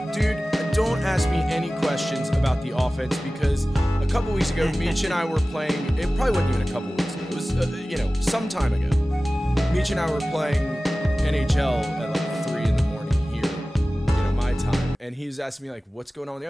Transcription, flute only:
0.06 0.19 E5 medium
0.20 1.13 D#5 medium
1.19 1.66 F#5 loud
1.68 2.61 E5 medium
9.11 9.23 F#5 medium
9.23 9.53 G#5 medium
9.56 9.73 E5 medium
9.75 9.87 D#5 medium
9.89 10.18 E5 medium
10.20 10.38 F#5 loud
10.38 10.51 E5 medium
10.52 11.45 D#5 medium
11.51 11.98 F#5 loud
12.01 12.94 E5 medium

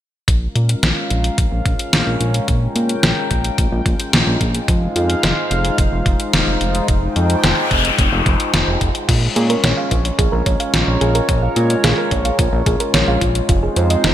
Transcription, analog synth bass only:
0.28 0.48 A#1 medium
0.56 0.75 A#2 medium
0.83 0.93 A#1 medium
1.10 1.30 A#1 medium
1.38 1.48 A#1 medium
1.52 1.62 A#1 medium
1.66 1.75 A#1 medium
1.93 2.03 A#1 medium
2.07 2.17 A#1 medium
2.21 2.40 A#1 medium
2.48 2.68 A#1 medium
2.76 2.95 A#2 medium
3.03 3.13 A#1 medium
3.31 3.50 A#1 medium
3.58 3.68 A#1 medium
3.72 3.82 A#1 loud
3.86 3.96 A#1 medium
4.13 4.23 A#1 medium
4.27 4.37 A#1 medium
4.41 4.61 A#1 medium
4.68 4.88 F1 loud
4.96 5.16 F2 medium
5.23 5.33 F1 medium
5.51 5.71 F1 medium
5.78 5.88 F1 medium
5.92 6.02 F1 medium
6.06 6.16 F1 medium
6.33 6.43 F1 medium
6.47 6.57 F1 medium
6.61 6.81 F1 medium
6.88 7.08 F1 medium
7.16 7.36 F2 medium
7.44 7.53 F1 loud
7.71 7.91 F1 medium
7.99 8.08 F1 medium
8.12 8.22 F1 loud
8.26 8.36 F1 medium
8.54 8.64 F1 loud
8.67 8.77 F1 medium
8.81 8.91 F1 loud
9.09 9.28 A#1 loud
9.36 9.56 A#2 medium
9.64 9.74 A#1 medium
9.91 10.11 A#1 medium
10.19 10.29 A#1 medium
10.33 10.42 A#1 loud
10.46 10.56 A#1 medium
10.74 10.84 A#1 medium
10.88 10.97 A#1 medium
11.01 11.21 A#1 medium
11.29 11.49 A#1 loud
11.56 11.76 A#2 medium
11.84 11.94 A#1 loud
12.11 12.31 A#1 medium
12.39 12.49 A#1 medium
12.53 12.63 A#1 loud
12.66 12.76 A#1 medium
12.94 13.04 A#1 medium
13.08 13.18 A#1 medium
13.21 13.41 A#1 medium
13.49 13.69 F1 loud
13.76 13.96 F2 medium
14.04 14.13 F1 loud

